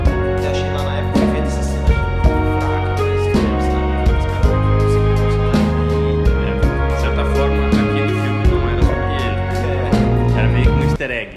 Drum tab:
HH |xxxxxx|xxxxxx|xxxxxx|xxxxxx|
SD |---o--|---o--|---oo-|---o--|
BD |o----o|o----o|o----o|o----o|

HH |xxxxxx|
SD |---oo-|
BD |o----o|